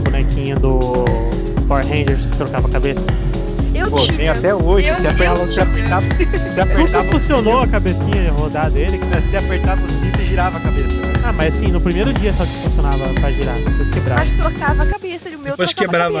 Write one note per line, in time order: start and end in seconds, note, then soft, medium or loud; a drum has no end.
0.00 0.52 A3 medium
0.00 0.52 C#4 medium
0.00 8.59 E4 medium
0.00 2.54 F#4 medium
0.00 0.52 C#5 medium
0.06 0.37 F#1 medium
0.06 finger snap loud
0.06 kick loud
0.06 cabasa medium
0.19 muted conga soft
0.19 high conga loud
0.19 low conga loud
0.19 cabasa soft
0.31 open hi-hat medium
0.31 mid tom medium
0.45 muted conga medium
0.45 cabasa medium
0.56 0.87 E1 loud
0.56 4.56 D3 medium
0.56 4.56 G#3 medium
0.56 0.69 F#4 medium
0.56 12.62 C#5 medium
0.56 kick loud
0.56 cabasa medium
0.69 0.81 F#4 medium
0.69 muted conga medium
0.69 cabasa soft
0.81 open hi-hat medium
0.81 darbuka ka medium
0.94 1.25 E1 medium
0.94 1.06 C#5 medium
0.94 muted conga soft
0.94 darbuka tek loud
0.94 high conga loud
0.94 cabasa medium
1.06 1.14 E4 loud
1.06 finger snap loud
1.06 kick loud
1.06 darbuka dum medium
1.06 cabasa medium
1.21 cabasa soft
1.32 1.63 E1 medium
1.32 1.39 G#4 medium
1.32 open hi-hat medium
1.32 muted conga medium
1.32 high conga loud
1.32 darbuka tek medium
1.45 1.56 G#4 medium
1.45 cabasa medium
1.57 1.70 C#4 medium
1.57 kick loud
1.57 muted conga soft
1.57 darbuka tek medium
1.57 cabasa medium
1.70 2.09 E2 medium
1.70 darbuka ka loud
1.70 cabasa soft
1.82 open hi-hat medium
1.82 muted conga medium
1.82 darbuka tek medium
1.82 low conga loud
1.96 high conga medium
1.96 darbuka dum medium
1.96 cabasa medium
2.08 2.38 E1 medium
2.08 finger snap loud
2.08 kick loud
2.08 cabasa medium
2.21 mid tom medium
2.21 muted conga soft
2.21 cabasa soft
2.32 open hi-hat medium
2.32 mid tom medium
2.32 darbuka tek medium
2.46 muted conga medium
2.46 darbuka ka medium
2.46 high conga medium
2.46 cabasa medium
2.58 2.89 E1 loud
2.58 2.70 F#4 medium
2.58 4.58 G#4 medium
2.58 kick loud
2.58 mid tom medium
2.58 cabasa medium
2.71 2.83 F#4 medium
2.71 open hi-hat medium
2.71 muted conga soft
2.71 cabasa soft
2.83 open hi-hat medium
2.83 darbuka ka medium
2.97 3.27 E1 medium
2.97 3.08 C#5 medium
2.97 muted conga soft
2.97 darbuka tek medium
2.97 high conga loud
2.97 cabasa medium
3.08 3.16 E4 loud
3.08 finger snap loud
3.08 kick loud
3.08 darbuka dum medium
3.08 cabasa medium
3.23 low conga medium
3.23 cabasa soft
3.33 3.64 E1 medium
3.33 3.41 G#4 medium
3.33 open hi-hat medium
3.33 muted conga medium
3.33 darbuka tek medium
3.33 high conga loud
3.47 3.58 G#4 medium
3.47 cabasa medium
3.59 3.72 C#4 medium
3.59 kick loud
3.59 muted conga soft
3.59 high conga medium
3.59 cabasa medium
3.72 4.11 E2 medium
3.72 cabasa soft
3.84 open hi-hat medium
3.84 muted conga medium
3.84 high conga medium
3.97 finger snap medium
3.97 darbuka tek medium
3.97 low conga medium
3.97 cabasa medium
4.09 4.18 D1 loud
4.09 finger snap loud
4.09 kick loud
4.09 cabasa medium
4.23 muted conga soft
4.23 high conga medium
4.23 low conga loud
4.23 cabasa soft
4.35 4.47 F#4 loud
4.35 open hi-hat medium
4.35 mid tom medium
4.48 muted conga medium
4.48 darbuka tek medium
4.48 cabasa medium
4.60 4.91 F#1 loud
4.60 8.59 A3 medium
4.60 8.59 C#4 medium
4.60 6.59 F#4 medium
4.60 4.72 F#4 medium
4.60 kick loud
4.60 cabasa medium
4.73 4.84 F#4 medium
4.73 muted conga soft
4.73 cabasa soft
4.85 5.62 C#5 loud
4.85 open hi-hat medium
4.85 darbuka ka medium
4.98 5.28 F#1 medium
4.98 5.10 C#5 medium
4.98 muted conga soft
4.98 darbuka tek medium
4.98 high conga loud
4.98 cabasa medium
5.10 5.17 E4 loud
5.10 finger snap loud
5.10 kick loud
5.10 darbuka dum medium
5.10 cabasa medium
5.24 cabasa soft
5.35 5.66 F#1 medium
5.35 5.43 A4 medium
5.35 open hi-hat medium
5.35 muted conga soft
5.35 high conga loud
5.35 darbuka tek medium
5.49 5.59 A4 medium
5.49 cabasa medium
5.60 5.73 C#4 medium
5.60 5.87 E5 loud
5.60 kick loud
5.60 muted conga soft
5.60 darbuka tek loud
5.60 cabasa medium
5.74 6.13 F#2 medium
5.74 darbuka ka loud
5.74 cabasa soft
5.86 6.13 B4 loud
5.86 open hi-hat medium
5.86 muted conga medium
5.86 darbuka tek loud
5.86 low conga loud
5.99 high conga medium
5.99 darbuka dum medium
5.99 cabasa medium
6.11 6.42 F#1 medium
6.11 6.63 C#5 loud
6.11 finger snap loud
6.11 kick loud
6.11 cabasa medium
6.24 mid tom medium
6.24 muted conga soft
6.24 cabasa soft
6.36 open hi-hat medium
6.36 mid tom loud
6.36 darbuka tek medium
6.49 darbuka ka medium
6.49 muted conga medium
6.49 high conga medium
6.49 cabasa medium
6.61 6.92 F#1 loud
6.61 6.74 F#4 medium
6.61 8.13 E5 loud
6.61 12.63 G#5 medium
6.61 kick loud
6.61 mid tom medium
6.61 cabasa medium
6.75 6.86 F#4 medium
6.75 open hi-hat medium
6.75 muted conga medium
6.75 cabasa soft
6.86 open hi-hat medium
6.86 darbuka ka medium
6.99 7.30 F#1 medium
6.99 7.11 C#5 medium
6.99 muted conga soft
6.99 darbuka tek medium
6.99 high conga loud
6.99 cabasa medium
7.12 7.19 E4 loud
7.12 finger snap loud
7.12 kick loud
7.12 darbuka dum medium
7.12 cabasa medium
7.25 low conga medium
7.25 cabasa soft
7.36 7.68 F#1 medium
7.36 7.44 A4 medium
7.36 open hi-hat medium
7.36 muted conga medium
7.36 darbuka tek medium
7.36 high conga loud
7.50 7.61 A4 medium
7.50 cabasa medium
7.62 7.75 C#4 medium
7.62 kick loud
7.62 muted conga soft
7.62 high conga medium
7.62 cabasa medium
7.76 8.14 F#2 medium
7.76 cabasa soft
7.87 open hi-hat medium
7.87 muted conga medium
7.87 high conga medium
8.00 darbuka tek medium
8.00 low conga loud
8.00 cabasa medium
8.13 8.44 F#1 medium
8.13 finger snap loud
8.13 kick loud
8.13 cabasa medium
8.26 muted conga soft
8.26 high conga loud
8.26 low conga loud
8.26 cabasa soft
8.38 open hi-hat medium
8.38 mid tom medium
8.51 muted conga medium
8.51 cabasa medium
8.63 8.94 C#2 loud
8.63 12.62 B3 medium
8.63 14.93 C#4 medium
8.63 14.93 E4 medium
8.63 8.75 F#4 medium
8.63 kick loud
8.63 cabasa medium
8.76 8.88 F#4 medium
8.76 muted conga medium
8.76 cabasa soft
8.88 9.66 B4 loud
8.88 open hi-hat medium
8.88 darbuka ka medium
9.01 9.32 C#2 medium
9.01 9.13 C#5 medium
9.01 muted conga soft
9.01 high conga loud
9.01 darbuka tek loud
9.01 cabasa medium
9.13 9.21 E4 loud
9.13 finger snap loud
9.13 kick loud
9.13 darbuka dum medium
9.13 cabasa medium
9.28 cabasa soft
9.38 9.69 C#2 medium
9.38 9.46 G#4 medium
9.38 open hi-hat loud
9.38 muted conga medium
9.38 darbuka tek medium
9.38 high conga loud
9.52 9.63 G#4 medium
9.52 cabasa medium
9.64 9.77 C#4 medium
9.64 10.04 C#5 loud
9.64 kick loud
9.64 muted conga soft
9.64 darbuka tek loud
9.64 cabasa medium
9.77 10.16 G#1 medium
9.77 darbuka ka loud
9.77 cabasa soft
9.89 open hi-hat medium
9.89 muted conga medium
9.89 darbuka tek medium
9.89 low conga medium
10.03 10.41 B4 loud
10.03 high conga medium
10.03 darbuka dum loud
10.03 cabasa medium
10.14 10.45 C#2 medium
10.14 finger snap loud
10.14 kick loud
10.14 cabasa medium
10.28 mid tom medium
10.28 muted conga soft
10.28 cabasa soft
10.39 12.16 E5 loud
10.39 open hi-hat medium
10.39 mid tom loud
10.39 darbuka tek medium
10.53 muted conga medium
10.53 darbuka ka medium
10.53 high conga medium
10.53 cabasa medium
10.65 10.96 C#2 loud
10.65 10.77 F#4 medium
10.65 kick loud
10.65 mid tom medium
10.65 cabasa medium
10.78 10.89 F#4 medium
10.78 open hi-hat medium
10.78 muted conga medium
10.78 cabasa soft
10.90 open hi-hat medium
10.90 darbuka ka medium
11.03 11.33 C#2 medium
11.03 11.15 C#5 medium
11.03 muted conga soft
11.03 high conga loud
11.03 darbuka tek medium
11.03 cabasa medium
11.15 11.22 E4 loud
11.15 finger snap loud
11.15 kick loud
11.15 darbuka dum loud
11.15 cabasa medium
11.28 darbuka ka medium
11.28 low conga medium
11.28 cabasa soft
11.40 11.71 C#2 medium
11.40 11.48 G#4 medium
11.40 open hi-hat loud
11.40 muted conga medium
11.40 darbuka tek medium
11.40 high conga loud
11.54 11.64 G#4 medium
11.54 cabasa medium
11.65 11.78 C#4 medium
11.65 kick loud
11.65 reverse cymbal medium
11.65 muted conga soft
11.65 high conga medium
11.65 cabasa medium
11.79 12.17 G#1 medium
11.79 cabasa soft
11.91 open hi-hat medium
11.91 muted conga soft
11.91 high conga medium
12.04 darbuka tek medium
12.04 low conga loud
12.04 cabasa medium
12.16 12.47 C#2 medium
12.16 finger snap loud
12.16 kick loud
12.16 open hi-hat medium
12.16 cabasa medium
12.29 muted conga soft
12.29 high conga medium
12.29 low conga loud
12.29 cabasa soft
12.41 open hi-hat loud
12.41 mid tom medium
12.54 muted conga medium
12.54 darbuka tek medium
12.54 cabasa medium
12.66 12.97 F#1 loud
12.66 14.93 A3 medium
12.66 14.93 F#4 medium
12.66 12.79 F#4 medium
12.66 14.93 C#5 medium
12.66 kick loud
12.66 cabasa medium
12.80 12.91 F#4 medium
12.80 muted conga medium
12.80 cabasa soft
12.91 13.69 B4 loud
12.91 open hi-hat medium
12.91 darbuka ka medium
13.05 13.35 F#1 medium
13.05 13.16 C#5 medium
13.05 muted conga soft
13.05 darbuka tek medium
13.05 high conga loud
13.05 cabasa medium
13.17 13.24 E4 loud
13.17 finger snap loud
13.17 kick loud
13.17 darbuka dum medium
13.17 cabasa medium
13.31 cabasa soft
13.41 13.73 F#1 medium
13.41 13.49 A4 medium
13.41 open hi-hat loud
13.41 muted conga medium
13.41 darbuka tek medium
13.41 high conga loud
13.55 13.66 A4 medium
13.55 cabasa medium
13.66 13.80 C#4 medium
13.66 13.94 C#5 loud
13.66 kick loud
13.66 muted conga soft
13.66 darbuka tek medium
13.66 cabasa medium
13.81 14.19 F#2 medium
13.81 darbuka ka loud
13.81 cabasa soft
13.92 14.17 A4 loud
13.92 open hi-hat medium
13.92 muted conga medium
13.92 darbuka tek loud
13.92 low conga loud
14.05 high conga medium
14.05 darbuka dum loud
14.05 cabasa medium
14.17 14.48 F#1 medium
14.17 14.70 B4 loud
14.17 finger snap loud
14.17 kick loud
14.17 cabasa medium
14.31 mid tom medium
14.31 muted conga soft
14.31 cabasa soft
14.42 open hi-hat medium
14.42 mid tom medium
14.42 darbuka tek medium
14.55 darbuka ka medium
14.55 muted conga medium
14.55 high conga medium
14.55 cabasa medium
14.68 14.93 F#1 loud
14.68 14.80 F#4 medium
14.68 14.93 C#5 loud
14.68 kick loud
14.68 mid tom medium
14.68 cabasa medium
14.81 14.93 F#4 medium
14.81 open hi-hat medium
14.81 muted conga medium
14.81 cabasa soft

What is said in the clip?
bonequinho do Power Rangers que trocava a cabeça. Eu Pô, tinha. tem até hoje. Eu- você apertava, eu você tinha. apertava, Nunca apertava, funcionou a cabecinha de rodar dele, é, cara. você apertava o cinto e girava a cabeça, né? Ah, mas assim, no primeiro dia só que funcionava pra girar, depois quebrava. Mas trocava a cabeça de meu Depois a quebrava, cabeça.